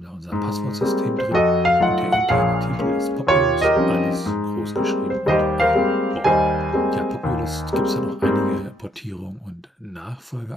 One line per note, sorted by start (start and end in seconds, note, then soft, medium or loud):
0.32 0.75 G#2 medium
0.81 1.15 G3 medium
0.81 1.16 G#3 soft
0.81 1.16 A#3 soft
0.81 1.16 C4 medium
1.18 1.33 C5 medium
1.31 1.73 F2 medium
1.31 2.27 F#4 medium
1.31 2.26 A4 medium
1.31 1.63 D#5 medium
1.65 1.79 F5 medium
1.80 2.15 F#3 soft
1.80 2.14 A3 soft
1.80 2.14 D#4 soft
1.80 2.15 F4 medium
1.80 2.11 F#5 medium
2.12 2.28 F#5 medium
2.29 2.73 A#1 medium
2.29 2.72 A#2 medium
2.29 3.24 G#4 medium
2.29 3.25 C#5 medium
2.29 3.07 F5 medium
2.79 3.13 G#3 soft
2.79 3.13 A#3 soft
2.79 3.13 C#4 medium
3.27 3.70 D#2 medium
3.27 4.23 F4 medium
3.27 3.62 G4 medium
3.27 3.62 C#5 loud
3.61 4.24 G4 medium
3.61 4.24 A#4 medium
3.61 4.07 D#5 medium
3.76 4.11 F3 soft
3.76 4.11 G3 soft
3.76 4.11 C4 soft
3.76 4.11 C#4 soft
3.76 4.11 D#4 medium
4.26 4.69 G#2 medium
4.76 5.10 G3 soft
4.76 5.11 G#3 soft
4.76 5.11 A#3 soft
4.76 5.11 C4 medium
5.10 5.26 C5 medium
5.26 5.69 D#2 medium
5.26 5.69 G3 medium
5.26 6.22 G4 medium
5.26 5.59 C5 medium
5.26 5.35 D#5 medium
5.60 6.55 A#4 medium
5.60 6.25 C5 medium
5.60 6.21 F5 medium
5.75 6.10 G3 soft
5.75 6.10 G#3 soft
5.75 6.10 A#3 soft
5.75 6.10 C4 medium
6.24 6.68 D#2 medium
6.24 6.68 G3 medium
6.24 7.70 C5 medium
6.24 7.70 D#5 medium
6.24 7.69 G#5 medium
6.73 7.08 G3 soft
6.73 7.09 G#3 soft
6.73 7.09 A#3 soft
6.73 7.09 C4 medium
7.23 7.66 D#2 medium
7.73 8.07 G3 medium
7.73 8.07 G#3 soft
7.73 8.08 A#3 soft
7.73 8.08 C4 medium
8.22 8.52 G#2 medium
8.22 8.52 G3 medium
8.22 8.52 A#3 medium
8.22 8.52 C4 medium